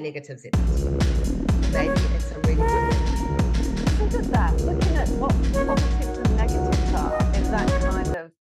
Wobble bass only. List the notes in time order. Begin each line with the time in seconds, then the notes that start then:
0.53 D#1
0.67 C#2
1.14 C#2
1.25 D#1
1.49 D#1
1.72 D#1
2.44 D#1
2.57 C#2
3.05 D#1
3.29 C#2
3.52 D#1
3.87 D#1
4.11 D#1
4.34 D#1
4.48 C#2
4.95 C#2
5.06 D#1
5.30 D#1
5.54 D#1
6.25 D#1
6.38 C#2
6.86 D#1
7.33 D#1
7.81 D#1
8.05 C#2